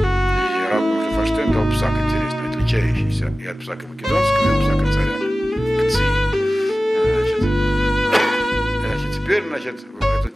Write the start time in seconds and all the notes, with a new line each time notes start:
Already playing: A3 C#4 E4 F#4
0.00 F#1 F#4
0.73 A3 C#4 E4 A4
0.78 E4
1.11 A1
1.45 G#1 A#3 B3 D#4
1.50 C3 D#4 F#4
2.47 muted upright bass stroke
2.59 A#1
2.96 G#1
4.04 G#1 C5
4.10 C#5
4.42 G1 A3 B3 D4
4.46 E4
4.84 B4
5.21 G4
5.43 muted upright bass stroke
5.52 G#4
5.56 B1 A4
5.94 G1 B4
6.32 G4
6.69 A4
7.04 B1
7.39 G1 A3 B3 D4
7.43 F4 B4
8.39 muted upright bass stroke
8.52 A1
8.89 G1
10.00 G1 C#5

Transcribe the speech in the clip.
и раб Фонштейн дал псак интересный, отличающийся и от псака македонского, и от псака царя Кции. Значит, значит, теперь, значит, этот